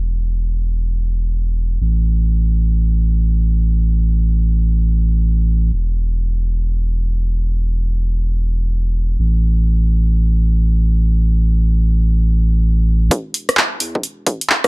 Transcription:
0.00 1.79 E1 medium
1.80 5.71 A1 medium
5.73 9.17 E1 medium
9.19 13.10 A1 medium
13.11 13.46 E1 medium
13.11 kick loud
13.11 closed hi-hat medium
13.34 open hi-hat loud
13.49 13.79 E1 medium
13.49 cross-stick medium
13.49 closed hi-hat medium
13.57 clap loud
13.80 14.02 E2 medium
13.80 open hi-hat loud
13.95 kick medium
14.03 14.25 E1 loud
14.03 closed hi-hat medium
14.26 14.40 E1 medium
14.26 kick loud
14.26 open hi-hat loud
14.41 closed hi-hat medium
14.50 clap loud
14.64 14.67 E1 medium
14.64 kick loud
14.64 cross-stick medium
14.64 closed hi-hat soft

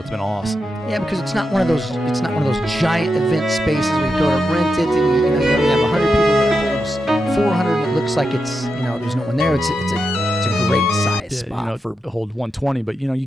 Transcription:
0.00 0.25 C#4 soft
0.04 0.37 C#3 soft
0.04 0.22 E5 soft
0.04 0.28 E5 soft
0.23 0.41 E5 soft
0.23 0.44 F#5 soft
0.42 0.50 A2 medium
0.42 0.49 A3 medium
0.42 0.63 A3 medium
0.61 1.00 G#2 soft
0.61 1.01 G#3 medium
0.61 1.00 G#3 medium
0.82 1.16 C#5 medium
0.98 1.17 D#3 medium
0.98 1.19 D#4 medium
1.17 1.53 C#3 medium
1.17 1.52 C#4 medium
1.17 1.53 C#4 medium
1.17 1.92 E5 medium
1.53 1.91 B2 medium
1.53 1.89 B3 medium
1.53 1.90 B3 medium
1.90 2.30 B2 medium
1.90 2.26 B3 medium
1.90 2.27 B3 medium
1.90 3.03 G#4 medium
2.27 2.48 G#2 medium
2.27 2.47 G#3 medium
2.27 2.35 G#3 medium
2.46 2.64 G#3 medium
2.46 2.65 G#4 medium
2.63 3.77 A2 medium
2.63 3.02 E4 medium
2.63 3.71 C#5 medium
3.00 3.38 F#4 medium
3.00 3.37 A4 medium
3.38 3.74 E4 medium
3.38 3.74 C#5 medium
3.74 4.85 F#2 medium
3.74 4.11 D#4 medium
3.74 4.82 A4 medium
3.74 4.83 D#5 medium
4.11 4.47 D#4 medium
4.48 4.84 D#4 loud
4.84 5.97 D#2 medium
4.84 5.39 F#4 loud
4.84 5.24 B4 medium
4.84 5.97 B4 medium
5.22 5.62 C#5 medium
5.41 5.59 B4 loud
5.59 5.95 A4 loud
5.59 5.98 B4 medium
5.96 7.08 C#2 medium
5.96 6.52 G#4 loud
5.96 7.09 E5 medium
5.96 6.71 E5 medium
6.51 6.70 E4 medium
6.70 7.48 C#5 medium
7.07 7.83 A2 medium
7.07 7.15 D#4 loud
7.07 7.86 F#5 medium
7.27 7.63 C#4 medium
7.47 7.84 B4 medium
7.64 7.85 G#4 medium
7.84 8.25 A#2 medium
7.84 8.24 F#4 medium
7.84 8.26 A#4 medium
7.84 8.22 E5 medium
8.22 9.01 B2 medium
8.22 8.64 C#4 medium
8.22 8.59 G#4 medium
8.22 8.61 E5 medium
8.62 9.20 B3 medium
8.62 8.70 G#4 medium
8.62 9.01 E5 medium
8.83 8.90 A4 medium
9.01 9.20 B2 medium
9.01 9.19 B4 medium
9.01 9.09 D#5 soft
9.20 9.38 C#5 medium
9.38 9.75 E2 medium
9.38 10.16 G#4 medium
9.38 9.46 C#5 medium
9.38 9.47 C#6 medium
9.59 9.95 B4 medium
9.59 9.97 B5 medium
9.78 10.17 F#2 medium
9.96 10.03 F#5 medium
9.96 10.16 F#6 loud
10.15 10.54 G#2 medium
10.15 10.53 B4 medium
10.15 10.50 E5 medium
10.15 10.53 E6 medium
10.51 10.89 F#2 medium
10.51 10.90 A4 medium
10.51 10.69 D#5 medium
10.51 10.70 D#6 loud
10.69 10.77 C#5 medium
10.69 10.91 C#6 loud
10.87 11.20 G#2 medium
10.87 11.20 G#4 medium
10.87 11.20 D#5 medium
10.87 11.20 D#6 loud

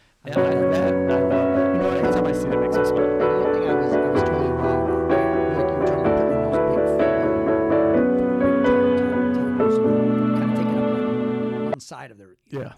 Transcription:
0.36 1.98 F#1 medium
0.36 1.98 F#2 medium
0.36 0.57 C#4 medium
0.36 0.57 F#4 medium
0.36 0.58 B4 medium
0.36 0.58 C#5 medium
0.59 0.81 C#4 medium
0.59 0.81 F#4 soft
0.59 0.81 B4 medium
0.59 0.81 C#5 medium
0.83 1.04 C#4 medium
0.83 1.05 F#4 medium
0.83 1.05 B4 medium
0.83 1.05 C#5 medium
1.07 1.28 C#4 medium
1.07 1.28 F#4 medium
1.07 1.29 B4 medium
1.07 1.29 E5 medium
1.31 1.52 C#4 medium
1.31 1.52 F#4 medium
1.31 1.52 B4 medium
1.31 1.53 E5 medium
1.54 1.76 C#4 medium
1.54 1.76 F#4 medium
1.54 1.76 B4 medium
1.54 1.76 C#5 medium
1.78 1.99 C#4 medium
1.78 2.00 F#4 medium
1.78 2.00 B4 medium
1.78 2.00 C#5 medium
2.02 3.88 B1 medium
2.02 3.88 B2 medium
2.02 2.44 D4 medium
2.02 2.44 F#4 medium
2.02 2.44 A4 medium
2.02 2.45 B4 medium
2.49 2.70 D4 medium
2.49 2.71 F#4 medium
2.49 2.71 A4 medium
2.49 2.71 B4 medium
2.73 2.94 D4 medium
2.73 2.94 F#4 medium
2.73 2.95 A4 medium
2.73 2.95 B4 medium
2.97 3.18 D4 medium
2.97 3.18 F#4 medium
2.97 3.18 A4 medium
2.97 3.19 C#5 medium
3.20 3.41 D4 medium
3.20 3.42 F#4 medium
3.20 3.42 A4 medium
3.20 3.42 B4 medium
3.44 3.65 D4 medium
3.44 3.65 F#4 medium
3.44 3.66 A4 medium
3.44 3.66 D5 medium
3.44 3.67 A5 soft
3.68 3.89 D4 medium
3.68 3.89 F#4 medium
3.68 3.89 A4 medium
3.68 3.90 B4 medium
3.68 3.90 F#5 medium
3.91 4.12 D4 medium
3.91 4.13 F#4 medium
3.91 4.13 A4 medium
3.91 4.13 B4 medium
3.91 4.14 E5 medium
4.15 6.01 E2 medium
4.15 6.01 E3 medium
4.15 4.36 E4 medium
4.15 4.36 F#4 medium
4.15 4.37 G4 medium
4.15 4.37 B4 medium
4.39 4.60 E4 medium
4.39 4.60 F#4 medium
4.39 4.60 G4 medium
4.39 4.61 B4 medium
4.62 4.83 E4 medium
4.62 4.84 F#4 medium
4.62 4.84 G4 medium
4.62 4.84 B4 medium
4.86 5.07 E4 medium
4.86 5.07 F#4 medium
4.86 5.08 G4 medium
4.86 5.08 B4 medium
5.10 5.31 E4 medium
5.10 5.31 F#4 medium
5.10 5.31 G4 medium
5.10 5.32 C#5 medium
5.33 5.54 E4 medium
5.33 5.55 F#4 medium
5.33 5.55 G4 medium
5.33 5.55 B4 medium
5.57 5.78 E4 medium
5.57 5.78 F#4 medium
5.57 5.79 G4 medium
5.57 5.79 C#5 medium
5.81 6.02 E4 medium
5.81 6.02 F#4 medium
5.81 6.02 G4 medium
5.81 6.03 D5 medium
6.04 7.91 D2 medium
6.04 7.91 D3 medium
6.04 6.25 E4 medium
6.04 6.26 F#4 medium
6.04 6.26 A4 medium
6.04 6.26 D5 medium
6.29 6.49 E4 medium
6.29 6.50 F#4 medium
6.29 6.50 A4 medium
6.29 6.50 E5 medium
6.52 6.73 E4 medium
6.52 6.73 F#4 medium
6.52 6.74 A4 medium
6.52 6.74 B4 medium
6.76 6.97 E4 medium
6.76 6.97 F#4 medium
6.76 6.97 A4 medium
6.76 6.98 D5 medium
6.99 7.20 E4 medium
6.99 7.21 F#4 medium
6.99 7.21 A4 medium
6.99 7.21 C#5 medium
7.23 7.44 E4 medium
7.23 7.44 F#4 medium
7.23 7.45 A4 medium
7.23 7.45 C#5 medium
7.46 7.67 E4 medium
7.46 7.68 F#4 medium
7.46 7.68 A4 medium
7.46 7.68 C#5 medium
7.70 7.91 E4 medium
7.70 7.91 F#4 medium
7.70 7.92 A4 medium
7.70 7.92 D5 medium
7.93 9.59 F#2 medium
7.93 9.59 C#3 soft
7.93 8.62 F#3 soft
7.93 9.59 B3 medium
7.93 8.39 B3 medium
7.93 8.41 C#4 soft
7.93 8.38 B4 medium
8.40 8.64 C#4 medium
8.40 8.66 C#5 medium
8.64 9.10 B3 medium
8.64 9.11 B4 medium
9.12 9.58 B3 medium
9.12 9.57 B4 medium
9.60 11.72 B2 medium
9.60 11.72 A3 medium
9.60 9.83 A3 medium
9.60 11.71 D4 medium
9.60 10.51 A4 medium
9.84 10.52 B2 soft
9.84 10.52 A3 soft
9.84 10.52 D4 soft

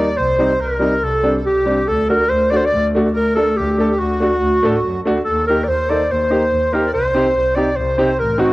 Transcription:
0.00 0.17 D5 medium
0.00 0.19 D5 loud
0.17 0.43 C2 medium
0.17 0.36 C5 medium
0.17 0.62 C5 loud
0.38 0.49 G3 medium
0.38 0.50 C4 medium
0.38 0.50 D#4 medium
0.38 0.60 C5 medium
0.59 0.86 C2 medium
0.59 0.79 A#4 medium
0.59 1.05 A#4 medium
0.79 0.91 G3 medium
0.79 0.92 C4 medium
0.79 0.92 D#4 medium
0.79 1.03 A#4 medium
1.03 1.28 C2 medium
1.03 1.36 A4 medium
1.03 1.34 A4 loud
1.23 1.34 G3 medium
1.23 1.34 C4 medium
1.23 1.34 D4 medium
1.37 1.45 A4 medium
1.45 1.71 C2 medium
1.45 1.84 G4 medium
1.45 1.89 G4 medium
1.66 1.77 G3 medium
1.66 1.77 C4 medium
1.66 1.77 D4 medium
1.86 2.13 D2 medium
1.86 2.07 A4 medium
1.86 2.09 A4 medium
2.07 2.20 A3 medium
2.07 2.20 D4 medium
2.07 2.20 F#4 medium
2.07 2.30 A#4 medium
2.07 2.30 A#4 loud
2.29 2.56 D2 medium
2.29 2.52 C5 medium
2.50 2.62 A3 medium
2.50 2.63 D4 medium
2.50 2.63 F#4 medium
2.50 2.58 D5 loud
2.50 2.64 D5 medium
2.57 2.67 C5 medium
2.65 2.86 D5 medium
2.65 2.88 D5 loud
2.73 2.98 D2 loud
2.95 3.05 A3 medium
2.95 3.05 D4 medium
2.95 3.06 F#4 medium
3.13 3.40 D2 medium
3.13 3.53 A#4 medium
3.13 3.35 A#4 medium
3.35 3.47 A3 medium
3.35 3.47 D4 medium
3.35 3.58 A4 medium
3.35 3.47 A4 medium
3.56 3.83 D2 loud
3.56 3.77 G4 medium
3.56 4.01 G4 medium
3.78 3.89 A3 medium
3.78 3.89 D4 medium
3.78 3.89 G4 medium
3.78 3.90 A4 medium
3.91 3.99 G4 medium
3.98 4.25 D2 medium
3.98 5.00 F#4 medium
3.98 5.05 F#4 medium
4.20 4.31 A3 medium
4.20 4.31 D4 medium
4.20 4.32 F#4 medium
4.42 4.54 D2 loud
4.63 4.82 A2 medium
4.63 4.73 A3 medium
4.63 4.74 D4 medium
4.63 4.74 A4 medium
4.84 5.03 F#2 medium
5.05 5.24 D2 medium
5.05 5.16 A3 medium
5.05 5.16 D4 medium
5.05 5.16 F#4 medium
5.24 5.52 D#2 medium
5.24 5.45 A4 medium
5.24 5.47 A4 medium
5.47 5.59 A#3 medium
5.47 5.59 D#4 medium
5.47 5.59 G4 medium
5.47 5.65 A#4 medium
5.47 5.69 A#4 medium
5.64 5.93 D#2 medium
5.64 5.70 D5 medium
5.68 6.08 C5 medium
5.68 5.91 C5 medium
5.89 5.99 A#3 medium
5.89 6.00 D#4 medium
5.89 6.00 A4 medium
5.89 6.13 D5 medium
6.09 6.35 D#2 medium
6.09 6.89 C5 medium
6.09 6.75 C5 medium
6.30 6.41 A#3 medium
6.30 6.41 D#4 medium
6.30 6.42 G4 medium
6.52 6.77 D#2 medium
6.73 6.83 A#3 medium
6.73 6.84 D#4 medium
6.73 6.84 G4 medium
6.73 6.92 A#4 medium
6.86 6.93 D5 medium
6.93 7.18 C2 medium
6.93 7.57 C5 medium
6.93 7.35 C5 medium
7.15 7.25 C4 medium
7.15 7.25 D#4 medium
7.15 7.26 G4 medium
7.35 7.60 C2 medium
7.35 7.57 C5 medium
7.55 7.67 C4 medium
7.55 7.67 D#4 medium
7.55 7.67 G4 medium
7.55 7.77 D5 medium
7.55 7.78 D5 medium
7.76 8.02 C2 loud
7.76 8.21 C5 medium
7.76 7.96 C5 medium
7.98 8.08 C4 medium
7.98 8.09 D#4 medium
7.98 8.09 G4 medium
7.98 8.17 C5 medium
8.19 8.44 A1 medium
8.19 8.40 A#4 medium
8.38 8.49 C4 medium
8.38 8.49 D#4 medium
8.38 8.53 F#4 medium
8.38 8.50 F#4 medium

